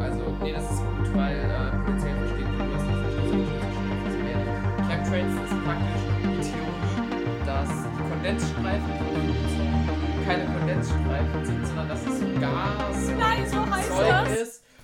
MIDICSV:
0, 0, Header, 1, 4, 480
1, 0, Start_track
1, 0, Key_signature, -2, "minor"
1, 0, Tempo, 582524
1, 343, Time_signature, 4, 2, 24, 8
1, 11837, End_track
2, 0, Start_track
2, 0, Title_t, "String machine"
2, 0, Program_c, 0, 50
2, 0, Note_on_c, 0, 55, 75
2, 0, Note_on_c, 0, 62, 66
2, 0, Note_on_c, 0, 65, 69
2, 0, Note_on_c, 0, 70, 82
2, 6071, Note_off_c, 0, 55, 0
2, 6071, Note_off_c, 0, 65, 0
2, 6071, Note_off_c, 0, 70, 0
2, 6106, Note_on_c, 0, 67, 86
2, 6107, Note_on_c, 0, 51, 77
2, 6107, Note_on_c, 0, 58, 68
2, 9911, Note_off_c, 0, 67, 0
2, 9912, Note_off_c, 0, 51, 0
2, 9912, Note_off_c, 0, 58, 0
2, 9912, Note_off_c, 0, 62, 0
2, 9940, Note_on_c, 0, 48, 76
2, 9940, Note_on_c, 0, 60, 72
2, 9940, Note_on_c, 0, 70, 86
2, 9941, Note_on_c, 0, 63, 69
2, 11837, Note_off_c, 0, 48, 0
2, 11837, Note_off_c, 0, 60, 0
2, 11837, Note_off_c, 0, 63, 0
2, 11837, Note_off_c, 0, 70, 0
2, 11837, End_track
3, 0, Start_track
3, 0, Title_t, "Synth arpeggio sound"
3, 0, Program_c, 1, 84
3, 0, Note_on_c, 1, 43, 95
3, 94, Note_off_c, 1, 43, 0
3, 103, Note_on_c, 1, 43, 75
3, 185, Note_off_c, 1, 43, 0
3, 222, Note_on_c, 1, 43, 91
3, 271, Note_off_c, 1, 43, 0
3, 340, Note_on_c, 1, 55, 97
3, 423, Note_off_c, 1, 55, 0
3, 460, Note_on_c, 1, 50, 74
3, 576, Note_off_c, 1, 50, 0
3, 580, Note_on_c, 1, 43, 99
3, 691, Note_off_c, 1, 43, 0
3, 701, Note_on_c, 1, 43, 67
3, 784, Note_off_c, 1, 43, 0
3, 821, Note_on_c, 1, 43, 90
3, 871, Note_off_c, 1, 43, 0
3, 942, Note_on_c, 1, 55, 99
3, 1024, Note_off_c, 1, 55, 0
3, 1063, Note_on_c, 1, 50, 73
3, 1177, Note_off_c, 1, 50, 0
3, 1183, Note_on_c, 1, 43, 99
3, 1293, Note_off_c, 1, 43, 0
3, 1302, Note_on_c, 1, 43, 83
3, 1384, Note_off_c, 1, 43, 0
3, 1422, Note_on_c, 1, 43, 96
3, 1471, Note_off_c, 1, 43, 0
3, 1543, Note_on_c, 1, 55, 102
3, 1624, Note_off_c, 1, 55, 0
3, 1662, Note_on_c, 1, 50, 75
3, 1776, Note_off_c, 1, 50, 0
3, 1783, Note_on_c, 1, 43, 98
3, 1894, Note_off_c, 1, 43, 0
3, 1904, Note_on_c, 1, 43, 75
3, 1985, Note_off_c, 1, 43, 0
3, 2022, Note_on_c, 1, 43, 100
3, 2071, Note_off_c, 1, 43, 0
3, 2141, Note_on_c, 1, 55, 93
3, 2223, Note_off_c, 1, 55, 0
3, 2261, Note_on_c, 1, 50, 78
3, 2376, Note_off_c, 1, 50, 0
3, 2381, Note_on_c, 1, 43, 98
3, 2492, Note_off_c, 1, 43, 0
3, 2502, Note_on_c, 1, 43, 71
3, 2584, Note_off_c, 1, 43, 0
3, 2619, Note_on_c, 1, 43, 92
3, 2670, Note_off_c, 1, 43, 0
3, 2742, Note_on_c, 1, 55, 96
3, 2824, Note_off_c, 1, 55, 0
3, 2861, Note_on_c, 1, 50, 79
3, 2976, Note_off_c, 1, 50, 0
3, 2983, Note_on_c, 1, 43, 97
3, 3093, Note_off_c, 1, 43, 0
3, 3103, Note_on_c, 1, 43, 71
3, 3184, Note_off_c, 1, 43, 0
3, 3222, Note_on_c, 1, 43, 101
3, 3272, Note_off_c, 1, 43, 0
3, 3343, Note_on_c, 1, 55, 92
3, 3424, Note_off_c, 1, 55, 0
3, 3462, Note_on_c, 1, 50, 75
3, 3576, Note_off_c, 1, 50, 0
3, 3581, Note_on_c, 1, 43, 97
3, 3691, Note_off_c, 1, 43, 0
3, 3701, Note_on_c, 1, 43, 77
3, 3783, Note_off_c, 1, 43, 0
3, 3822, Note_on_c, 1, 43, 97
3, 3871, Note_off_c, 1, 43, 0
3, 3941, Note_on_c, 1, 55, 99
3, 4024, Note_off_c, 1, 55, 0
3, 4061, Note_on_c, 1, 50, 74
3, 4176, Note_off_c, 1, 50, 0
3, 4182, Note_on_c, 1, 43, 98
3, 4292, Note_off_c, 1, 43, 0
3, 4302, Note_on_c, 1, 43, 74
3, 4384, Note_off_c, 1, 43, 0
3, 4422, Note_on_c, 1, 43, 98
3, 4471, Note_off_c, 1, 43, 0
3, 4541, Note_on_c, 1, 55, 96
3, 4624, Note_off_c, 1, 55, 0
3, 4659, Note_on_c, 1, 50, 79
3, 4775, Note_off_c, 1, 50, 0
3, 4779, Note_on_c, 1, 43, 98
3, 4891, Note_off_c, 1, 43, 0
3, 4900, Note_on_c, 1, 43, 73
3, 4983, Note_off_c, 1, 43, 0
3, 5021, Note_on_c, 1, 43, 96
3, 5071, Note_off_c, 1, 43, 0
3, 5143, Note_on_c, 1, 55, 102
3, 5224, Note_off_c, 1, 55, 0
3, 5261, Note_on_c, 1, 50, 72
3, 5376, Note_off_c, 1, 50, 0
3, 5383, Note_on_c, 1, 58, 75
3, 5497, Note_off_c, 1, 58, 0
3, 5503, Note_on_c, 1, 53, 72
3, 5584, Note_off_c, 1, 53, 0
3, 5624, Note_on_c, 1, 43, 94
3, 5705, Note_off_c, 1, 43, 0
3, 5744, Note_on_c, 1, 58, 94
3, 5854, Note_off_c, 1, 58, 0
3, 5864, Note_on_c, 1, 58, 97
3, 5977, Note_off_c, 1, 58, 0
3, 5984, Note_on_c, 1, 46, 73
3, 6065, Note_off_c, 1, 46, 0
3, 6103, Note_on_c, 1, 39, 82
3, 6185, Note_off_c, 1, 39, 0
3, 6223, Note_on_c, 1, 39, 98
3, 6272, Note_off_c, 1, 39, 0
3, 6342, Note_on_c, 1, 51, 97
3, 6424, Note_off_c, 1, 51, 0
3, 6462, Note_on_c, 1, 46, 69
3, 6577, Note_off_c, 1, 46, 0
3, 6580, Note_on_c, 1, 39, 97
3, 6691, Note_off_c, 1, 39, 0
3, 6701, Note_on_c, 1, 39, 73
3, 6783, Note_off_c, 1, 39, 0
3, 6821, Note_on_c, 1, 39, 96
3, 6871, Note_off_c, 1, 39, 0
3, 6940, Note_on_c, 1, 51, 96
3, 7023, Note_off_c, 1, 51, 0
3, 7060, Note_on_c, 1, 46, 81
3, 7175, Note_off_c, 1, 46, 0
3, 7179, Note_on_c, 1, 39, 97
3, 7291, Note_off_c, 1, 39, 0
3, 7301, Note_on_c, 1, 39, 74
3, 7383, Note_off_c, 1, 39, 0
3, 7420, Note_on_c, 1, 39, 91
3, 7470, Note_off_c, 1, 39, 0
3, 7540, Note_on_c, 1, 51, 91
3, 7623, Note_off_c, 1, 51, 0
3, 7663, Note_on_c, 1, 46, 72
3, 7777, Note_off_c, 1, 46, 0
3, 7782, Note_on_c, 1, 39, 103
3, 7896, Note_off_c, 1, 39, 0
3, 7906, Note_on_c, 1, 39, 74
3, 7986, Note_off_c, 1, 39, 0
3, 8022, Note_on_c, 1, 39, 94
3, 8071, Note_off_c, 1, 39, 0
3, 8143, Note_on_c, 1, 51, 99
3, 8224, Note_off_c, 1, 51, 0
3, 8263, Note_on_c, 1, 46, 76
3, 8377, Note_off_c, 1, 46, 0
3, 8382, Note_on_c, 1, 39, 94
3, 8496, Note_off_c, 1, 39, 0
3, 8505, Note_on_c, 1, 39, 75
3, 8585, Note_off_c, 1, 39, 0
3, 8626, Note_on_c, 1, 39, 100
3, 8673, Note_off_c, 1, 39, 0
3, 8746, Note_on_c, 1, 51, 97
3, 8826, Note_off_c, 1, 51, 0
3, 8865, Note_on_c, 1, 46, 75
3, 8978, Note_off_c, 1, 46, 0
3, 8985, Note_on_c, 1, 39, 105
3, 9095, Note_off_c, 1, 39, 0
3, 9105, Note_on_c, 1, 39, 70
3, 9185, Note_off_c, 1, 39, 0
3, 9225, Note_on_c, 1, 39, 100
3, 9273, Note_off_c, 1, 39, 0
3, 9345, Note_on_c, 1, 51, 99
3, 9425, Note_off_c, 1, 51, 0
3, 9465, Note_on_c, 1, 46, 76
3, 9578, Note_off_c, 1, 46, 0
3, 9585, Note_on_c, 1, 39, 98
3, 9696, Note_off_c, 1, 39, 0
3, 9706, Note_on_c, 1, 39, 77
3, 9786, Note_off_c, 1, 39, 0
3, 9824, Note_on_c, 1, 39, 95
3, 9872, Note_off_c, 1, 39, 0
3, 9944, Note_on_c, 1, 60, 99
3, 10025, Note_off_c, 1, 60, 0
3, 10064, Note_on_c, 1, 55, 76
3, 10177, Note_off_c, 1, 55, 0
3, 10184, Note_on_c, 1, 48, 101
3, 10293, Note_off_c, 1, 48, 0
3, 10303, Note_on_c, 1, 48, 75
3, 10384, Note_off_c, 1, 48, 0
3, 10423, Note_on_c, 1, 48, 97
3, 10472, Note_off_c, 1, 48, 0
3, 10544, Note_on_c, 1, 60, 101
3, 10625, Note_off_c, 1, 60, 0
3, 10664, Note_on_c, 1, 55, 73
3, 10777, Note_off_c, 1, 55, 0
3, 10784, Note_on_c, 1, 48, 97
3, 10894, Note_off_c, 1, 48, 0
3, 10904, Note_on_c, 1, 48, 83
3, 10985, Note_off_c, 1, 48, 0
3, 11022, Note_on_c, 1, 48, 104
3, 11072, Note_off_c, 1, 48, 0
3, 11144, Note_on_c, 1, 60, 99
3, 11225, Note_off_c, 1, 60, 0
3, 11264, Note_on_c, 1, 55, 73
3, 11378, Note_off_c, 1, 55, 0
3, 11384, Note_on_c, 1, 48, 101
3, 11493, Note_off_c, 1, 48, 0
3, 11502, Note_on_c, 1, 48, 76
3, 11584, Note_off_c, 1, 48, 0
3, 11623, Note_on_c, 1, 48, 100
3, 11672, Note_off_c, 1, 48, 0
3, 11745, Note_on_c, 1, 60, 99
3, 11825, Note_off_c, 1, 60, 0
3, 11837, End_track
4, 0, Start_track
4, 0, Title_t, "Analog synth bass"
4, 0, Program_c, 2, 38
4, 0, Note_on_c, 2, 31, 83
4, 6078, Note_off_c, 2, 31, 0
4, 6102, Note_on_c, 2, 39, 83
4, 9918, Note_off_c, 2, 39, 0
4, 9943, Note_on_c, 2, 36, 84
4, 11837, Note_off_c, 2, 36, 0
4, 11837, End_track
0, 0, End_of_file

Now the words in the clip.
also, nee, das ist gut, weil äh, potenziell versteht, wenn du das nicht verstehst, dann verstehst du wahrscheinlich etwas mehr nicht. Chemtrails ist praktisch die Theorie, dass die Kondensstreifen von Flugzeugen keine Kondensstreifen sind, sondern dass das so Gas Nein, und so so Zeug das. ist